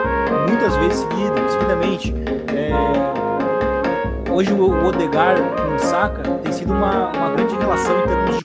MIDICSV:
0, 0, Header, 1, 7, 480
1, 0, Start_track
1, 0, Key_signature, -5, "major"
1, 0, Tempo, 443131
1, 753, Time_signature, 9, 3, 24, 8
1, 9093, End_track
2, 0, Start_track
2, 0, Title_t, "Flugelhorn"
2, 0, Program_c, 0, 56
2, 61, Note_on_c, 0, 73, 80
2, 327, Note_on_c, 0, 75, 88
2, 344, Note_off_c, 0, 73, 0
2, 510, Note_off_c, 0, 75, 0
2, 516, Note_on_c, 0, 73, 89
2, 749, Note_on_c, 0, 72, 90
2, 765, Note_off_c, 0, 73, 0
2, 938, Note_off_c, 0, 72, 0
2, 938, Note_on_c, 0, 72, 45
2, 1018, Note_on_c, 0, 70, 73
2, 1034, Note_off_c, 0, 72, 0
2, 1273, Note_on_c, 0, 72, 76
2, 1289, Note_off_c, 0, 70, 0
2, 2235, Note_off_c, 0, 72, 0
2, 2929, Note_on_c, 0, 70, 87
2, 3189, Note_on_c, 0, 68, 68
2, 3205, Note_off_c, 0, 70, 0
2, 3379, Note_on_c, 0, 70, 79
2, 3396, Note_off_c, 0, 68, 0
2, 3650, Note_on_c, 0, 72, 78
2, 3666, Note_off_c, 0, 70, 0
2, 4163, Note_on_c, 0, 73, 91
2, 4179, Note_off_c, 0, 72, 0
2, 4385, Note_off_c, 0, 73, 0
2, 5091, Note_on_c, 0, 72, 82
2, 5326, Note_off_c, 0, 72, 0
2, 5341, Note_on_c, 0, 70, 72
2, 5571, Note_on_c, 0, 72, 81
2, 5587, Note_off_c, 0, 70, 0
2, 5847, Note_on_c, 0, 73, 84
2, 5863, Note_off_c, 0, 72, 0
2, 5989, Note_on_c, 0, 75, 79
2, 6005, Note_off_c, 0, 73, 0
2, 6141, Note_on_c, 0, 73, 80
2, 6157, Note_off_c, 0, 75, 0
2, 6326, Note_on_c, 0, 75, 87
2, 6342, Note_off_c, 0, 73, 0
2, 6548, Note_off_c, 0, 75, 0
2, 7237, Note_on_c, 0, 68, 85
2, 7497, Note_on_c, 0, 66, 74
2, 7514, Note_off_c, 0, 68, 0
2, 7725, Note_off_c, 0, 66, 0
2, 7739, Note_on_c, 0, 68, 68
2, 7997, Note_on_c, 0, 70, 75
2, 8013, Note_off_c, 0, 68, 0
2, 8162, Note_on_c, 0, 72, 80
2, 8178, Note_off_c, 0, 70, 0
2, 8331, Note_on_c, 0, 70, 93
2, 8347, Note_off_c, 0, 72, 0
2, 8490, Note_off_c, 0, 70, 0
2, 8511, Note_on_c, 0, 72, 96
2, 8707, Note_off_c, 0, 72, 0
2, 8740, Note_on_c, 0, 73, 82
2, 8984, Note_on_c, 0, 70, 92
2, 9000, Note_off_c, 0, 73, 0
2, 9093, Note_off_c, 0, 70, 0
2, 9093, End_track
3, 0, Start_track
3, 0, Title_t, "Trumpet"
3, 0, Program_c, 1, 56
3, 30, Note_on_c, 1, 70, 80
3, 299, Note_on_c, 1, 72, 72
3, 315, Note_off_c, 1, 70, 0
3, 509, Note_off_c, 1, 72, 0
3, 516, Note_on_c, 1, 70, 75
3, 740, Note_on_c, 1, 68, 82
3, 756, Note_off_c, 1, 70, 0
3, 954, Note_off_c, 1, 68, 0
3, 954, Note_on_c, 1, 68, 60
3, 992, Note_on_c, 1, 66, 63
3, 1008, Note_off_c, 1, 68, 0
3, 1238, Note_on_c, 1, 68, 79
3, 1254, Note_off_c, 1, 66, 0
3, 2218, Note_off_c, 1, 68, 0
3, 2943, Note_on_c, 1, 65, 74
3, 3180, Note_off_c, 1, 65, 0
3, 3180, Note_on_c, 1, 65, 61
3, 3405, Note_off_c, 1, 65, 0
3, 3405, Note_on_c, 1, 65, 69
3, 3683, Note_on_c, 1, 68, 73
3, 3699, Note_off_c, 1, 65, 0
3, 4154, Note_on_c, 1, 70, 66
3, 4170, Note_off_c, 1, 68, 0
3, 4381, Note_off_c, 1, 70, 0
3, 5074, Note_on_c, 1, 68, 68
3, 5316, Note_off_c, 1, 68, 0
3, 5326, Note_on_c, 1, 66, 59
3, 5575, Note_on_c, 1, 68, 69
3, 5591, Note_off_c, 1, 66, 0
3, 5842, Note_on_c, 1, 70, 77
3, 5858, Note_off_c, 1, 68, 0
3, 5981, Note_on_c, 1, 72, 68
3, 5998, Note_off_c, 1, 70, 0
3, 6157, Note_on_c, 1, 70, 85
3, 6173, Note_off_c, 1, 72, 0
3, 6340, Note_on_c, 1, 72, 77
3, 6356, Note_off_c, 1, 70, 0
3, 6555, Note_off_c, 1, 72, 0
3, 7252, Note_on_c, 1, 61, 74
3, 7504, Note_on_c, 1, 63, 66
3, 7521, Note_off_c, 1, 61, 0
3, 7726, Note_off_c, 1, 63, 0
3, 7732, Note_on_c, 1, 61, 83
3, 7971, Note_on_c, 1, 66, 75
3, 7988, Note_off_c, 1, 61, 0
3, 8150, Note_on_c, 1, 68, 73
3, 8166, Note_off_c, 1, 66, 0
3, 8315, Note_on_c, 1, 66, 94
3, 8331, Note_off_c, 1, 68, 0
3, 8483, Note_off_c, 1, 66, 0
3, 8506, Note_on_c, 1, 68, 80
3, 8704, Note_off_c, 1, 68, 0
3, 8734, Note_on_c, 1, 70, 78
3, 8979, Note_on_c, 1, 66, 74
3, 8996, Note_off_c, 1, 70, 0
3, 9093, Note_off_c, 1, 66, 0
3, 9093, End_track
4, 0, Start_track
4, 0, Title_t, "Euphonium"
4, 0, Program_c, 2, 58
4, 286, Note_on_c, 2, 58, 66
4, 380, Note_off_c, 2, 58, 0
4, 501, Note_on_c, 2, 58, 57
4, 596, Note_off_c, 2, 58, 0
4, 1000, Note_on_c, 2, 60, 60
4, 1094, Note_off_c, 2, 60, 0
4, 1489, Note_on_c, 2, 60, 61
4, 1583, Note_off_c, 2, 60, 0
4, 1982, Note_on_c, 2, 60, 50
4, 2075, Note_off_c, 2, 60, 0
4, 2461, Note_on_c, 2, 60, 54
4, 2551, Note_off_c, 2, 60, 0
4, 2693, Note_on_c, 2, 60, 42
4, 2781, Note_off_c, 2, 60, 0
4, 3167, Note_on_c, 2, 61, 58
4, 3259, Note_off_c, 2, 61, 0
4, 3649, Note_on_c, 2, 61, 60
4, 3743, Note_off_c, 2, 61, 0
4, 4136, Note_on_c, 2, 61, 54
4, 4230, Note_off_c, 2, 61, 0
4, 4638, Note_on_c, 2, 61, 65
4, 4725, Note_off_c, 2, 61, 0
4, 4840, Note_on_c, 2, 61, 52
4, 4931, Note_off_c, 2, 61, 0
4, 5345, Note_on_c, 2, 61, 62
4, 5434, Note_off_c, 2, 61, 0
4, 5812, Note_on_c, 2, 61, 72
4, 5906, Note_off_c, 2, 61, 0
4, 6295, Note_on_c, 2, 61, 65
4, 6390, Note_off_c, 2, 61, 0
4, 6771, Note_on_c, 2, 61, 69
4, 6863, Note_off_c, 2, 61, 0
4, 7003, Note_on_c, 2, 61, 53
4, 7094, Note_off_c, 2, 61, 0
4, 7483, Note_on_c, 2, 58, 65
4, 7577, Note_off_c, 2, 58, 0
4, 7971, Note_on_c, 2, 58, 67
4, 8065, Note_off_c, 2, 58, 0
4, 8462, Note_on_c, 2, 58, 60
4, 8556, Note_off_c, 2, 58, 0
4, 8945, Note_on_c, 2, 58, 65
4, 9035, Note_off_c, 2, 58, 0
4, 9093, End_track
5, 0, Start_track
5, 0, Title_t, "Trombone"
5, 0, Program_c, 3, 57
5, 294, Note_on_c, 3, 54, 56
5, 386, Note_off_c, 3, 54, 0
5, 499, Note_on_c, 3, 54, 54
5, 594, Note_off_c, 3, 54, 0
5, 992, Note_on_c, 3, 56, 59
5, 1087, Note_off_c, 3, 56, 0
5, 1499, Note_on_c, 3, 56, 43
5, 1591, Note_off_c, 3, 56, 0
5, 1996, Note_on_c, 3, 56, 57
5, 2086, Note_off_c, 3, 56, 0
5, 2449, Note_on_c, 3, 56, 51
5, 2542, Note_off_c, 3, 56, 0
5, 2681, Note_on_c, 3, 56, 44
5, 2771, Note_off_c, 3, 56, 0
5, 3154, Note_on_c, 3, 53, 51
5, 3249, Note_off_c, 3, 53, 0
5, 3670, Note_on_c, 3, 53, 48
5, 3759, Note_off_c, 3, 53, 0
5, 4150, Note_on_c, 3, 53, 64
5, 4241, Note_off_c, 3, 53, 0
5, 4615, Note_on_c, 3, 53, 63
5, 4707, Note_off_c, 3, 53, 0
5, 4845, Note_on_c, 3, 53, 55
5, 4935, Note_off_c, 3, 53, 0
5, 5334, Note_on_c, 3, 53, 64
5, 5425, Note_off_c, 3, 53, 0
5, 5831, Note_on_c, 3, 53, 61
5, 5921, Note_off_c, 3, 53, 0
5, 6307, Note_on_c, 3, 53, 75
5, 6399, Note_off_c, 3, 53, 0
5, 6781, Note_on_c, 3, 53, 61
5, 6872, Note_off_c, 3, 53, 0
5, 6999, Note_on_c, 3, 53, 55
5, 7091, Note_off_c, 3, 53, 0
5, 7500, Note_on_c, 3, 54, 66
5, 7590, Note_off_c, 3, 54, 0
5, 8003, Note_on_c, 3, 54, 55
5, 8091, Note_off_c, 3, 54, 0
5, 8486, Note_on_c, 3, 54, 65
5, 8575, Note_off_c, 3, 54, 0
5, 8942, Note_on_c, 3, 54, 62
5, 9033, Note_off_c, 3, 54, 0
5, 9093, End_track
6, 0, Start_track
6, 0, Title_t, "Tuba"
6, 0, Program_c, 4, 58
6, 34, Note_on_c, 4, 37, 83
6, 759, Note_on_c, 4, 44, 91
6, 775, Note_off_c, 4, 37, 0
6, 1026, Note_off_c, 4, 44, 0
6, 1221, Note_on_c, 4, 39, 74
6, 1706, Note_on_c, 4, 44, 63
6, 1723, Note_off_c, 4, 39, 0
6, 1982, Note_off_c, 4, 44, 0
6, 2216, Note_on_c, 4, 39, 83
6, 2896, Note_on_c, 4, 37, 100
6, 2913, Note_off_c, 4, 39, 0
6, 3170, Note_off_c, 4, 37, 0
6, 3392, Note_on_c, 4, 32, 89
6, 3889, Note_on_c, 4, 37, 78
6, 3905, Note_off_c, 4, 32, 0
6, 4159, Note_off_c, 4, 37, 0
6, 4384, Note_on_c, 4, 32, 82
6, 5067, Note_on_c, 4, 37, 98
6, 5083, Note_off_c, 4, 32, 0
6, 5338, Note_off_c, 4, 37, 0
6, 5552, Note_on_c, 4, 32, 84
6, 6053, Note_on_c, 4, 37, 70
6, 6070, Note_off_c, 4, 32, 0
6, 6322, Note_off_c, 4, 37, 0
6, 6546, Note_on_c, 4, 32, 74
6, 7232, Note_on_c, 4, 42, 89
6, 7248, Note_off_c, 4, 32, 0
6, 7502, Note_off_c, 4, 42, 0
6, 7731, Note_on_c, 4, 37, 78
6, 8207, Note_on_c, 4, 42, 69
6, 8223, Note_off_c, 4, 37, 0
6, 8479, Note_off_c, 4, 42, 0
6, 8697, Note_on_c, 4, 37, 79
6, 9080, Note_off_c, 4, 37, 0
6, 9093, End_track
7, 0, Start_track
7, 0, Title_t, "Davul"
7, 45, Note_on_c, 9, 43, 74
7, 154, Note_off_c, 9, 43, 0
7, 289, Note_on_c, 9, 37, 62
7, 397, Note_off_c, 9, 37, 0
7, 517, Note_on_c, 9, 37, 74
7, 619, Note_off_c, 9, 37, 0
7, 619, Note_on_c, 9, 37, 32
7, 727, Note_off_c, 9, 37, 0
7, 736, Note_on_c, 9, 43, 82
7, 844, Note_off_c, 9, 43, 0
7, 877, Note_on_c, 9, 37, 25
7, 979, Note_off_c, 9, 37, 0
7, 979, Note_on_c, 9, 37, 64
7, 1087, Note_off_c, 9, 37, 0
7, 1109, Note_on_c, 9, 37, 22
7, 1201, Note_off_c, 9, 37, 0
7, 1201, Note_on_c, 9, 37, 63
7, 1310, Note_off_c, 9, 37, 0
7, 1481, Note_on_c, 9, 37, 69
7, 1589, Note_off_c, 9, 37, 0
7, 1611, Note_on_c, 9, 37, 25
7, 1719, Note_off_c, 9, 37, 0
7, 1740, Note_on_c, 9, 37, 61
7, 1740, Note_on_c, 9, 43, 59
7, 1849, Note_off_c, 9, 37, 0
7, 1849, Note_off_c, 9, 43, 0
7, 1861, Note_on_c, 9, 37, 22
7, 1969, Note_off_c, 9, 37, 0
7, 1981, Note_on_c, 9, 37, 69
7, 2089, Note_off_c, 9, 37, 0
7, 2102, Note_on_c, 9, 37, 24
7, 2210, Note_off_c, 9, 37, 0
7, 2214, Note_on_c, 9, 43, 87
7, 2322, Note_off_c, 9, 43, 0
7, 2339, Note_on_c, 9, 37, 24
7, 2447, Note_off_c, 9, 37, 0
7, 2456, Note_on_c, 9, 37, 55
7, 2565, Note_off_c, 9, 37, 0
7, 2587, Note_on_c, 9, 37, 25
7, 2690, Note_off_c, 9, 37, 0
7, 2690, Note_on_c, 9, 37, 68
7, 2799, Note_off_c, 9, 37, 0
7, 2804, Note_on_c, 9, 37, 26
7, 2904, Note_on_c, 9, 43, 85
7, 2913, Note_off_c, 9, 37, 0
7, 3013, Note_off_c, 9, 43, 0
7, 3048, Note_on_c, 9, 37, 23
7, 3156, Note_off_c, 9, 37, 0
7, 3189, Note_on_c, 9, 37, 65
7, 3297, Note_off_c, 9, 37, 0
7, 3304, Note_on_c, 9, 37, 27
7, 3412, Note_off_c, 9, 37, 0
7, 3418, Note_on_c, 9, 37, 57
7, 3526, Note_off_c, 9, 37, 0
7, 3547, Note_on_c, 9, 37, 21
7, 3656, Note_off_c, 9, 37, 0
7, 3685, Note_on_c, 9, 37, 60
7, 3793, Note_off_c, 9, 37, 0
7, 3799, Note_on_c, 9, 37, 22
7, 3908, Note_off_c, 9, 37, 0
7, 3911, Note_on_c, 9, 37, 63
7, 3911, Note_on_c, 9, 43, 61
7, 4019, Note_off_c, 9, 37, 0
7, 4019, Note_off_c, 9, 43, 0
7, 4047, Note_on_c, 9, 37, 27
7, 4156, Note_off_c, 9, 37, 0
7, 4164, Note_on_c, 9, 37, 75
7, 4272, Note_off_c, 9, 37, 0
7, 4286, Note_on_c, 9, 37, 22
7, 4379, Note_on_c, 9, 43, 83
7, 4394, Note_off_c, 9, 37, 0
7, 4488, Note_off_c, 9, 43, 0
7, 4616, Note_on_c, 9, 37, 58
7, 4725, Note_off_c, 9, 37, 0
7, 4840, Note_on_c, 9, 37, 76
7, 4948, Note_off_c, 9, 37, 0
7, 4949, Note_on_c, 9, 37, 28
7, 5057, Note_off_c, 9, 37, 0
7, 5063, Note_on_c, 9, 43, 82
7, 5171, Note_off_c, 9, 43, 0
7, 5204, Note_on_c, 9, 37, 25
7, 5313, Note_off_c, 9, 37, 0
7, 5341, Note_on_c, 9, 37, 59
7, 5448, Note_off_c, 9, 37, 0
7, 5448, Note_on_c, 9, 37, 23
7, 5553, Note_off_c, 9, 37, 0
7, 5553, Note_on_c, 9, 37, 63
7, 5661, Note_off_c, 9, 37, 0
7, 5684, Note_on_c, 9, 37, 23
7, 5793, Note_off_c, 9, 37, 0
7, 5812, Note_on_c, 9, 37, 64
7, 5920, Note_off_c, 9, 37, 0
7, 6039, Note_on_c, 9, 37, 52
7, 6039, Note_on_c, 9, 43, 51
7, 6147, Note_off_c, 9, 37, 0
7, 6147, Note_off_c, 9, 43, 0
7, 6185, Note_on_c, 9, 37, 24
7, 6293, Note_off_c, 9, 37, 0
7, 6301, Note_on_c, 9, 37, 64
7, 6409, Note_off_c, 9, 37, 0
7, 6421, Note_on_c, 9, 37, 22
7, 6530, Note_off_c, 9, 37, 0
7, 6531, Note_on_c, 9, 43, 68
7, 6639, Note_off_c, 9, 43, 0
7, 6765, Note_on_c, 9, 37, 60
7, 6873, Note_off_c, 9, 37, 0
7, 6997, Note_on_c, 9, 37, 64
7, 7105, Note_off_c, 9, 37, 0
7, 7115, Note_on_c, 9, 37, 25
7, 7211, Note_on_c, 9, 43, 79
7, 7223, Note_off_c, 9, 37, 0
7, 7320, Note_off_c, 9, 43, 0
7, 7494, Note_on_c, 9, 37, 55
7, 7603, Note_off_c, 9, 37, 0
7, 7618, Note_on_c, 9, 37, 20
7, 7726, Note_off_c, 9, 37, 0
7, 7734, Note_on_c, 9, 37, 65
7, 7842, Note_off_c, 9, 37, 0
7, 7873, Note_on_c, 9, 37, 23
7, 7981, Note_off_c, 9, 37, 0
7, 7995, Note_on_c, 9, 37, 71
7, 8104, Note_off_c, 9, 37, 0
7, 8118, Note_on_c, 9, 37, 24
7, 8226, Note_off_c, 9, 37, 0
7, 8245, Note_on_c, 9, 37, 64
7, 8245, Note_on_c, 9, 43, 52
7, 8353, Note_off_c, 9, 37, 0
7, 8353, Note_off_c, 9, 43, 0
7, 8379, Note_on_c, 9, 37, 28
7, 8487, Note_off_c, 9, 37, 0
7, 8504, Note_on_c, 9, 37, 68
7, 8613, Note_off_c, 9, 37, 0
7, 8622, Note_on_c, 9, 37, 25
7, 8720, Note_on_c, 9, 43, 85
7, 8731, Note_off_c, 9, 37, 0
7, 8828, Note_off_c, 9, 43, 0
7, 8957, Note_on_c, 9, 37, 60
7, 9065, Note_off_c, 9, 37, 0
7, 9093, End_track
0, 0, End_of_file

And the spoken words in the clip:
muitas vezes seguido, seguidamente. É, Hoje o Odegar com o Saka tem sido uma, uma grande relação em termos de